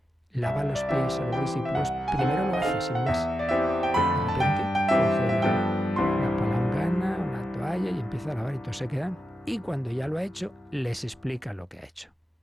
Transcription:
0.43 0.90 C2 soft
0.43 0.78 E5 medium
0.75 0.89 D5 medium
0.89 1.32 E3 soft
0.89 1.32 C4 soft
0.89 1.33 G4 soft
0.89 1.35 E5 medium
1.32 1.73 E3 soft
1.32 1.74 C4 soft
1.32 1.74 G4 soft
1.32 1.66 G5 medium
1.65 1.77 E5 medium
1.75 2.19 C2 soft
1.75 2.09 F#5 medium
2.08 2.20 G#5 medium
2.19 2.60 D#3 soft
2.19 2.60 C4 soft
2.19 2.60 A4 soft
2.19 2.53 F#5 medium
2.53 2.64 D#5 medium
2.62 3.02 D#3 soft
2.62 3.02 C4 soft
2.62 3.02 A4 soft
2.62 2.94 F5 medium
2.95 3.06 F#5 medium
3.06 3.50 E2 medium
3.06 3.39 E5 medium
3.39 3.50 D5 medium
3.49 3.92 E3 medium
3.49 3.92 C4 medium
3.49 3.92 G4 medium
3.49 3.84 E5 medium
3.83 3.95 G5 medium
3.94 4.39 F2 medium
3.94 4.37 D3 soft
3.94 4.37 A3 soft
3.94 4.37 A4 soft
3.94 4.29 B5 loud
4.28 4.40 A5 medium
4.40 4.89 G2 medium
4.40 4.73 G5 loud
4.75 4.89 G5 medium
4.88 5.40 E3 medium
4.88 5.40 C4 medium
4.88 5.40 G4 medium
4.88 5.28 E5 loud
5.29 5.43 E5 medium
5.42 5.96 G2 medium
5.42 5.94 F3 soft
5.42 5.95 B3 soft
5.42 5.97 G5 medium
5.46 5.95 A4 soft
5.96 10.02 C2 medium
5.96 10.02 G2 soft
5.96 10.03 E3 soft
5.96 10.03 G3 soft
5.96 10.03 C4 soft
5.96 10.04 E4 soft
5.96 10.01 C6 medium

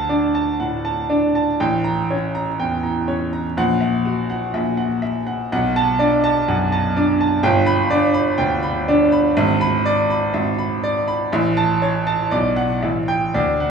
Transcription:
0.00 0.57 D2 medium
0.00 0.60 F#5 medium
0.00 0.25 A5 loud
0.09 0.30 D4 medium
0.09 0.50 D5 medium
0.35 0.75 A5 medium
0.60 0.80 A2 medium
0.60 1.00 F#5 medium
0.85 1.25 A5 medium
1.10 1.30 D4 medium
1.10 1.50 D5 medium
1.35 1.60 A5 medium
1.60 2.56 A1 loud
1.60 1.99 G5 loud
1.84 2.24 A#5 loud
2.10 2.29 C#4 medium
2.10 2.49 C#5 medium
2.35 2.74 A#5 medium
2.59 2.78 E2 medium
2.59 2.98 G5 medium
2.83 3.22 A#5 medium
3.08 3.27 C#4 medium
3.08 3.47 C#5 medium
3.33 3.57 A#5 medium
3.57 4.51 A#1 loud
3.57 3.96 F#5 loud
3.81 4.20 E5 medium
4.05 4.44 F#4 medium
4.30 4.68 F#5 medium
4.54 5.49 A#1 medium
4.54 4.93 E5 medium
4.77 5.17 F#5 medium
5.02 5.42 E5 medium
5.27 5.51 F#5 medium
5.52 6.46 B1 loud
5.52 5.91 F#5 loud
5.76 6.14 A5 loud
5.99 6.19 D4 medium
5.99 6.38 D5 loud
6.24 6.62 A5 loud
6.48 6.68 F#2 medium
6.48 6.87 F#5 medium
6.72 7.11 A5 loud
6.96 7.15 D4 medium
6.96 7.34 D5 medium
7.21 7.44 A5 medium
7.43 8.36 G1 loud
7.43 7.81 G5 loud
7.66 8.05 B5 loud
7.90 8.10 D4 medium
7.90 8.29 D5 loud
8.14 8.53 B5 loud
8.38 8.58 D2 medium
8.38 8.77 G5 loud
8.63 9.02 B5 medium
8.88 9.08 D4 medium
8.88 9.27 D5 medium
9.12 9.36 B5 loud
9.37 10.31 G#1 loud
9.37 9.76 E5 loud
9.61 10.00 B5 loud
9.86 10.25 D5 loud
10.10 10.49 B5 medium
10.34 11.29 G#1 medium
10.34 10.73 E5 loud
10.58 10.98 B5 medium
10.84 11.23 D5 loud
11.08 11.32 B5 loud
11.32 12.29 A1 loud
11.32 11.72 E5 loud
11.57 11.97 A5 loud
11.82 12.22 C#5 medium
12.07 12.32 A5 loud
12.31 12.81 B1 loud
12.31 12.72 D5 loud
12.56 12.82 F#5 loud
12.82 13.33 A1 medium
12.82 13.24 E5 medium
13.08 13.35 G5 loud
13.34 13.70 D2 loud
13.34 13.70 D5 loud
13.60 13.70 F#5 medium

